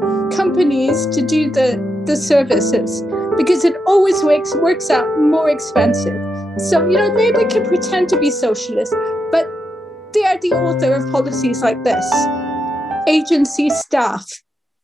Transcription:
0.00 0.84 D3 medium
0.00 0.90 G3 soft
0.00 0.03 A3 soft
0.00 0.72 A3 soft
0.00 0.27 C4 soft
0.00 0.89 G4 medium
0.00 0.91 A4 medium
0.46 0.89 C4 soft
0.88 3.29 A2 medium
0.88 2.51 C5 medium
1.72 3.00 G3 soft
2.51 5.73 A3 soft
2.51 5.73 E4 soft
2.51 3.12 B4 medium
3.12 3.32 G4 medium
3.31 4.12 A4 medium
4.12 4.53 G4 medium
4.52 4.93 B4 medium
4.92 5.75 A4 medium
5.76 8.11 G2 medium
5.76 6.75 D5 medium
6.56 7.83 G3 soft
6.76 6.95 B4 medium
6.95 7.15 C5 medium
7.16 7.35 B4 medium
7.34 10.49 A3 soft
7.34 10.49 B3 medium
7.34 8.14 C5 medium
8.13 8.94 B4 medium
8.92 9.33 A4 medium
10.51 12.87 C3 medium
10.51 11.91 C5 medium
11.32 12.12 C4 medium
11.92 12.12 F#5 medium
12.12 13.81 C4 soft
12.12 13.81 D4 medium
12.12 12.92 A5 loud
12.91 13.71 G5 medium
13.70 13.81 E5 medium

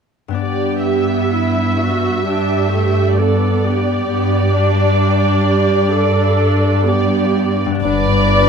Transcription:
0.28 4.18 G2 soft
0.28 4.20 B3 soft
0.32 4.22 D4 soft
0.32 4.24 D5 soft
0.39 4.05 G2 soft
0.39 2.23 B3 soft
0.39 1.30 G4 soft
0.39 0.83 D5 soft
0.87 3.15 E5 soft
1.34 1.81 E4 soft
1.81 2.27 F#4 soft
2.27 2.73 D4 soft
2.27 3.17 G4 soft
2.74 3.18 A3 soft
3.19 4.08 B3 soft
3.19 3.64 A4 soft
3.19 6.86 D5 soft
3.64 5.00 G4 soft
4.09 7.60 G2 medium
4.09 4.54 B3 soft
4.56 5.91 D4 soft
5.01 5.92 G4 soft
5.93 6.85 D4 soft
5.93 6.87 A4 soft
6.87 7.64 B3 soft
6.87 7.64 G4 soft
6.87 7.62 D5 soft
7.66 8.49 G2 soft
7.71 8.49 B3 soft
7.75 8.49 D4 soft
7.79 8.49 D5 soft
7.84 8.49 G1 soft
7.84 8.49 G2 soft
7.84 8.49 D4 soft
7.84 8.49 B4 soft
7.84 8.49 D5 medium
7.84 8.49 D5 soft

